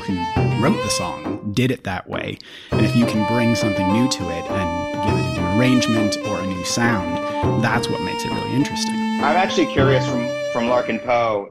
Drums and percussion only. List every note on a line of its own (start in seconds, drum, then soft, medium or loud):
0.36 darbuka dum loud
0.36 frame drum loud
0.51 darbuka ka soft
0.66 darbuka tek medium
0.66 frame drum medium
1.24 darbuka tek medium
1.24 frame drum medium
1.83 darbuka ka soft
1.98 darbuka ka soft
2.13 darbuka tek medium
2.13 frame drum medium
2.72 darbuka dum loud
2.72 frame drum loud
3.02 darbuka tek medium
3.02 frame drum medium
3.61 darbuka tek medium
3.61 frame drum medium
3.76 darbuka ka soft
4.49 darbuka tek medium
4.49 frame drum medium
5.08 darbuka dum medium
5.08 frame drum loud
5.38 frame drum medium
5.96 darbuka tek medium
5.96 frame drum medium
6.11 darbuka ka soft
6.84 darbuka tek medium
6.84 frame drum medium
7.43 frame drum loud
7.43 darbuka dum medium
7.58 darbuka ka soft
7.72 darbuka tek medium
7.72 frame drum medium
8.31 darbuka tek medium
8.31 frame drum medium
8.46 darbuka ka soft
8.90 darbuka ka soft
9.19 darbuka tek medium
9.19 frame drum medium
9.78 darbuka dum loud
9.78 frame drum medium
9.93 darbuka ka soft
10.08 darbuka tek medium
10.08 frame drum medium
10.67 darbuka tek medium
10.67 frame drum medium
10.82 darbuka ka soft
11.26 darbuka ka soft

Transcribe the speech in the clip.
who wrote the song did it that way. And if you can bring something new to it and give it a new arrangement or a new sound, that's what makes it really interesting. I'm actually curious from from Larkin Poe